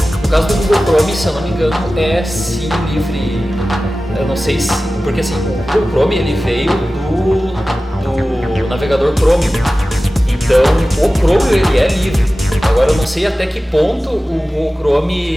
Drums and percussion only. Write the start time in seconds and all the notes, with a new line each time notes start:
0.00 tambourine, shaker
0.12 snare, closed hi-hat, shaker
0.24 kick, closed hi-hat, ride, tambourine, shaker
0.37 closed hi-hat
0.49 snare, open hi-hat, ride, tambourine, shaker
0.61 snare, closed hi-hat, tambourine, shaker
0.74 snare, clap, closed hi-hat, ride, tambourine, shaker
0.86 cross-stick, snare, closed hi-hat, tambourine
0.98 snare, open hi-hat, ride, tambourine, shaker
1.11 snare, closed hi-hat, tambourine, shaker
1.36 clap
1.73 clap
2.72 clap
3.59 clap
3.72 clap
4.71 clap
5.33 clap
5.70 clap
6.69 clap
7.56 clap
7.68 clap
9.17 kick, closed hi-hat, crash, ride, tambourine, shaker
9.30 snare, closed hi-hat, shaker
9.42 open hi-hat, ride, tambourine
9.54 cross-stick, snare, closed hi-hat, shaker
9.66 kick, snare, clap, closed hi-hat, ride, tambourine, shaker
9.79 clap, closed hi-hat, shaker
9.91 cross-stick, open hi-hat, ride, tambourine
10.04 closed hi-hat, shaker
10.16 kick, closed hi-hat, ride, tambourine, shaker
10.29 closed hi-hat, shaker
10.41 open hi-hat, ride, tambourine
10.53 closed hi-hat, shaker
10.66 kick, snare, clap, closed hi-hat, ride, tambourine, shaker
10.78 cross-stick, snare, closed hi-hat, shaker
10.90 open hi-hat, ride, tambourine
11.03 snare, closed hi-hat, shaker
11.15 kick, closed hi-hat, ride, tambourine, shaker
11.28 closed hi-hat, shaker
11.40 clap, open hi-hat, ride, tambourine
11.53 cross-stick, closed hi-hat, shaker
11.64 kick, snare, clap, closed hi-hat, ride, tambourine, shaker
11.77 closed hi-hat, shaker
11.89 kick, open hi-hat, ride, tambourine
12.02 snare, closed hi-hat, shaker
12.14 kick, closed hi-hat, ride, tambourine, shaker
12.27 closed hi-hat, shaker
12.39 open hi-hat, ride, tambourine
12.51 cross-stick, snare, closed hi-hat, shaker
12.64 kick, snare, clap, closed hi-hat, ride, tambourine, shaker
12.77 closed hi-hat, shaker
12.89 open hi-hat, ride, tambourine
13.01 closed hi-hat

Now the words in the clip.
No caso do Google Chrome, se eu não me engano, é sim livre. Eu não sei se. Porque assim, o Google Chrome ele veio do, do navegador Chromium. Então, o Chromium ele é livre. Agora eu não sei até que ponto o Google Chrome